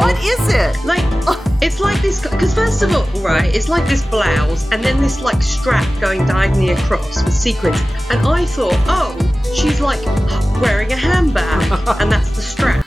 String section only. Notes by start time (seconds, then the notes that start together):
Already playing: A4 G5 C6
1.46 G4 F#5 B5
3.15 E5 D6
5.09 A4 E5
7.27 G5 C6
9.20 G4 F#5 B5
10.90 E5 D6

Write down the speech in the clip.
What is it? Like, it's like this, because first of all, right, it's like this blouse and then this like strap going diagonally across with sequins. And I thought, oh, she's like wearing a handbag and that's the strap